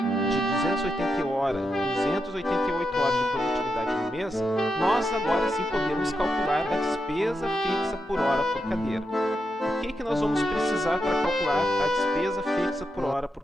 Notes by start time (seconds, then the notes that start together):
0.01 G2 A#3 G4
0.51 A#3 D4 G4
0.98 A#3 D4 G4
1.48 G2
1.72 G4
1.95 B3 D4 G4
2.43 B3 D4 G4 B4
2.91 B2 B4
3.36 B3 D#4 F#4 A4
3.86 B3 D#4 F#4
4.32 A2
4.56 G4
4.80 A3 C#4 E4
5.02 A4
5.25 A3 C#4 E4 B4
5.50 A4
5.71 D3 F#4
5.90 G4
5.97 F#4
6.12 G4
6.16 F#4
6.21 A3 D4 F#4
6.46 G4
6.66 A3 A4
6.70 D4 F#4
7.19 E3
7.41 G4
7.67 G3 B3 E4
8.14 G3 B3 E4 B4
8.54 C5
8.63 A2
9.07 A3 A4
9.13 C4 E4
9.60 A3 C4 E4
10.09 D3
10.34 F#4
10.54 A3 D4 F#4
11.01 A3 D4 F#4 A4
11.24 C5
11.45 B4
11.51 G2
11.97 B3 D4 G4
12.45 B3 D4 G4
12.97 C3